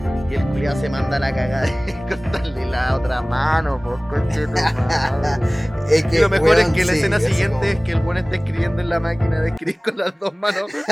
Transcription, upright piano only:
Already playing: C3 G4 A4 C5 F5
0.03 G4 A4 C5 F5
0.35 G2 G4 C5 D5 E5
0.66 G4 C5 D5 E5
0.98 G4 C5 D5 G5
1.29 G4 C5 D5 E5
1.61 A#2 F3 F4 A#4 D5 F5
1.93 F4 A#4 D5 F5
2.24 F4 A#4 D5 E5
2.56 F4 A#4 D5 F5
2.88 F4 A#4 D5 F5
3.19 F4 A#4 D5 F5
3.68 A5 F6
3.84 F5 D6
3.99 D5 A#5
4.14 A2 A3 F4 A4 C5 E5
4.46 F4 A4 C5 E5
4.78 F4 A4 C5 G5
5.09 F4 A4 C5 D5
5.41 F4 A4 C5 E5
5.72 F4 A4 C5 D5
6.03 F4 A4 C5 E5
6.35 F4 A4 C5 G5
6.67 A2 E3 E4 A4 C5 E5
6.98 E4 A4 C5 E5
7.30 E4 A4 C5 D5
7.61 E4 A4 C5 E5
7.93 E4 A4 C5 E5
8.24 E4 A4 C5 E5
8.56 E4 A4 C5 D5
8.88 E4 A4 C5 E5
9.20 A2 A3 F4 A4 C5 E5
9.52 F4 A4 C5 E5

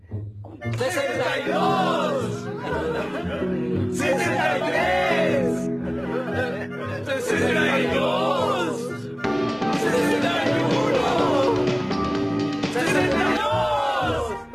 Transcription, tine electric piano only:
1.45 D2 C#3 F#3 B3 E4 G#4
3.41 D2 C#3 F#3 B3 E4 F#4
4.13 G#5
4.37 F#5
4.61 E5
4.86 C#5
5.10 C#3 F#3 B3 E4 G#4 E5
7.29 C#3 F#3 B3 E4 G#4
9.24 B2 E3 A3 D4 G4
9.61 B2 E3 A3 D4 G4
9.86 B2 E3 A3 D4 A4
10.45 B2 E3 A3 D4 E4
11.19 B2 E3 A3 D4 F#4
11.43 B2 E3 A3 D4 F#4
11.90 B2 E3 A3 D4 G4
12.87 B2 E3 A3 D4 F#4
13.12 B2 E3 A3 D4 G4

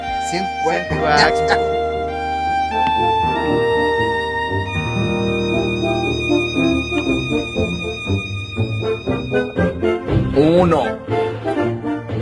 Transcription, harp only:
Already playing: D#2 C4 G4 A#4 F5
0.90 D#2 C4
0.95 G4 A#4
1.00 F5
3.22 D#2 C4
3.28 G4 A#4
3.33 F5
4.75 D#2
4.85 A#2
4.95 G3
5.05 A#3
5.16 C4
5.26 D#4

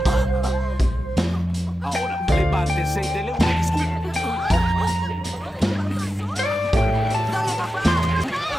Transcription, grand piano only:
Already playing: F4 A4 C5 E6
2.29 A3 F4 C5 D5
6.73 G4 A4 C#5 E5

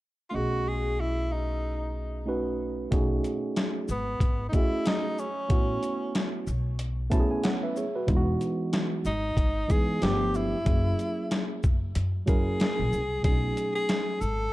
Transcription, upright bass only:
0.35 B1
2.92 B1
3.89 G#1
4.21 G#1
5.50 A1
6.47 B1
8.08 E1
9.05 G#1
9.37 G#1
10.02 G1
10.66 F#1
11.64 F#1
11.96 F#2
12.28 F#1
12.80 A#1
12.93 C2
13.24 B1
14.21 G#1

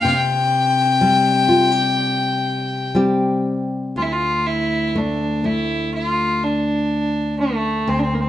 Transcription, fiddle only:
0.02 G5
0.08 F5
0.15 G5
3.97 F4
4.02 E4
4.12 F4
4.47 E4
4.88 E4
4.98 D4
5.45 E4
5.94 F4
6.43 D4
7.39 A3
7.89 C4
7.99 C4 D4
8.14 A#3
8.21 C4

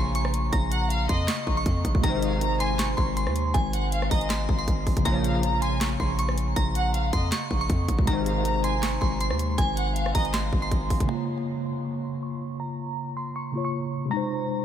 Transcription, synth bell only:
Already playing: C6
0.15 C#6
0.52 A#5
1.09 C6
1.28 C#6
1.57 C#6
2.03 A#5
2.60 C6
2.79 C#6
2.97 C6
3.17 C6
3.54 G#5
4.11 A#5
4.30 C6
4.59 C6
5.05 A#5
5.62 C6
5.81 C#6
6.00 C6
6.19 C#6
6.56 A#5
7.13 C6
7.32 C#6
7.61 C#6
8.07 A#5
8.64 C6
8.83 C#6
9.01 C6
9.21 C6
9.58 G#5
10.15 A#5
10.34 C6
10.62 C6
11.09 A#5
11.66 C6
11.85 C#6
12.04 C6
12.23 C#6
12.60 A#5
13.17 C6
13.36 C#6
13.65 C#6
14.11 A#5

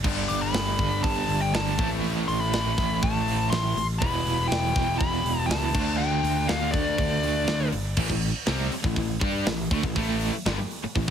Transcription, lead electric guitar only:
0.28 D6
0.42 B5
1.03 A5
1.41 G5
1.55 A5
2.28 C6
2.40 B5
3.03 A5
3.50 C6
3.99 B5
4.48 G5
4.98 B5
5.40 A5
5.46 A5
5.97 G5
6.48 F5
6.72 D5

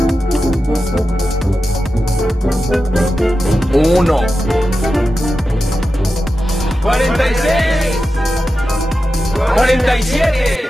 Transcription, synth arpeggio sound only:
0.09 F#3
0.20 F#3
0.43 F#3
0.54 F#3
0.75 F#3
0.87 F#3
1.09 F#3
1.20 F#3
1.42 F#3
1.53 F#3
1.75 F#3
1.86 F#3
2.08 F#3
2.19 F#3
2.41 F#3
2.52 F#3
2.74 F#3
2.85 F#3
3.07 F#3
3.18 F#3
3.40 F#3
3.51 F#3
3.73 F#3
3.84 F#3
4.06 F#3
4.17 F#3
4.39 A3
4.50 F#3
4.62 F#3
4.72 F#4
4.84 F#4
5.06 E3
5.16 E3
5.39 E3
5.50 E3
5.72 E3
5.83 E3
6.05 E3
6.16 E3
6.38 E3
6.49 E3
6.71 E3
6.82 E3
7.04 E3
7.15 E3
7.37 E3
7.48 E3
7.70 E3
7.81 E3
8.03 E3
8.14 E3
8.37 E3
8.47 E3
8.69 E3
8.81 E3
9.03 E3
9.14 E3
9.36 E3
9.47 E3
9.69 E3
9.80 E3
10.02 E3
10.13 E3
10.35 E3
10.46 E3

